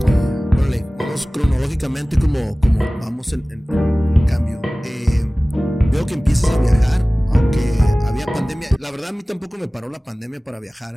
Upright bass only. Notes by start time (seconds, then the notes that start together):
0.08 D#2
1.73 D2
2.63 D2
3.27 D2
3.73 D#2
5.37 D2
6.27 A#1
6.44 A1
7.18 F#1
7.35 G#1